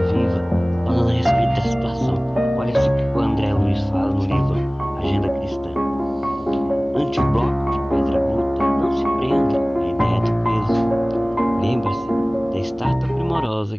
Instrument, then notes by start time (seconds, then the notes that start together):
grand piano
Already playing: A#1 F2 C4 A#4 C#5
0.16 C4
0.52 F2
0.89 C4
1.25 C2 F5
1.64 A#3
2.01 C3
2.36 A#3 D#5
2.75 C#2 C#5
3.15 C#4
3.56 G#2
3.94 C#4
4.31 C#2 C#6
4.55 F4
4.80 C#6
5.03 G#3 C#4 F4
5.28 C#5
5.51 F4
5.76 G#3 C#4 C#6
5.99 F4
6.23 C#6
6.46 G#3 C#4 F4
6.70 C#5
6.95 F4
7.17 C#2 C#6
7.42 F4
7.67 C#6
7.91 G#3 C#4 F4
8.14 C#5
8.38 F4
8.60 G#3 C#4 C#6
8.83 F4
9.06 C#6
9.31 G#3 C#4 F4
9.54 C#5
9.76 F4
9.99 A#1 C6
10.23 F4
10.46 C6
10.69 A#3 C#4 F4
10.91 C#5
11.15 F4
11.37 A#3 C#4 C6
11.62 F4
11.86 C6
12.09 A#3 C#4 F4
12.34 C#5
12.59 F4
12.84 C2 A#5
13.09 G#4
13.35 A#5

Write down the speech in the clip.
Viva, falando a respeito da situação. Olha se que o André Luiz fala no livro Agenda Cristã. Ante o bloco de pedra bruta, não se prenda à ideia do peso. Lembra-se da estátua primorosa